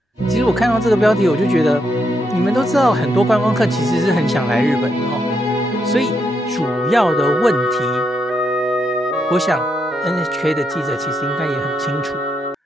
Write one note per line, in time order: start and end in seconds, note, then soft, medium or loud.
0.19 0.98 B1 soft
0.19 6.36 B2 soft
0.19 0.58 F#3 soft
0.19 0.58 D#4 soft
0.19 0.59 B4 soft
0.61 1.01 B3 soft
0.61 1.02 F#4 soft
1.00 1.41 F#3 soft
1.00 1.43 D#4 soft
1.00 1.42 B4 soft
1.42 1.83 B3 soft
1.42 1.84 F#4 soft
1.82 2.19 F#3 soft
1.82 2.20 D#4 soft
1.82 2.20 B4 soft
2.23 2.62 B3 soft
2.23 2.62 F#4 soft
2.23 2.63 F#4 soft
2.61 2.99 F#3 soft
2.61 3.00 D#4 soft
2.61 3.00 B4 soft
2.99 3.36 B3 soft
2.99 3.37 F#4 soft
2.99 3.38 F#4 soft
3.36 3.72 G#3 soft
3.36 3.73 E4 soft
3.36 3.72 B4 soft
3.75 4.14 B3 soft
3.75 4.14 G#4 soft
4.13 4.52 G#3 soft
4.13 4.53 E4 soft
4.13 4.53 B4 soft
4.53 4.92 B3 soft
4.53 4.92 G#4 soft
4.53 4.93 G#4 soft
4.92 5.30 G#3 soft
4.92 5.30 E4 soft
4.92 5.30 B4 soft
5.32 5.74 B3 soft
5.32 5.74 G#4 soft
5.32 5.75 G#4 soft
5.73 6.17 G#3 soft
5.73 6.19 E4 soft
5.73 6.18 B4 soft
6.17 6.61 B3 soft
6.17 6.62 G#4 soft
6.60 9.13 B2 soft
6.60 8.32 F#4 soft
6.60 8.26 D#6 soft
8.30 9.11 D#5 soft
8.30 9.89 D#6 soft
9.12 9.91 D#3 soft
9.12 9.53 C#5 medium
9.52 9.93 B4 medium
9.92 12.54 C#3 soft
9.92 10.73 A#4 soft
9.92 10.69 E6 soft
10.71 12.54 F#4 soft
10.71 12.54 E6 soft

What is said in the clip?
其实我看到这个标题，我就觉得你们都知道，很多观光客其实是很想来日本的哦。所以主要的问题，我想 NHK 的记者其实应该也很清楚，